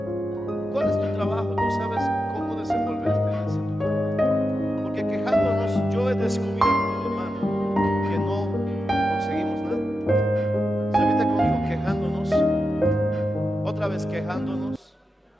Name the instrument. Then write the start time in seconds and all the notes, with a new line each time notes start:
grand piano
Already playing: G#2 F3 G#3 C#4 C5 C#5
0.07 F4
0.47 G#3
0.81 G2 D#5
1.23 G3
1.58 A#3 A#5
1.97 C#4 G5
2.37 D#4
2.70 F5
2.74 A#3
3.05 G#2 D#5
3.47 D#3
3.80 G#3 C#5
4.19 C4 D#5
4.59 D#4
4.98 G#3
5.32 G2 E5
5.76 G3
6.20 A#3
6.61 C#4 C6
7.05 A#3
7.43 G3
7.76 G2 A#5
8.17 G3
8.54 A#3
8.89 C#4 G5
9.32 D#4
9.71 A#3
10.07 G#2 C5
10.54 G#3
10.94 C4 G#5
10.98 D#4
11.39 D#2 F5
11.88 G3
12.32 C#4 D#5
12.36 D#4
12.82 G#2 C5
13.35 D#3
13.85 G#3
14.34 C4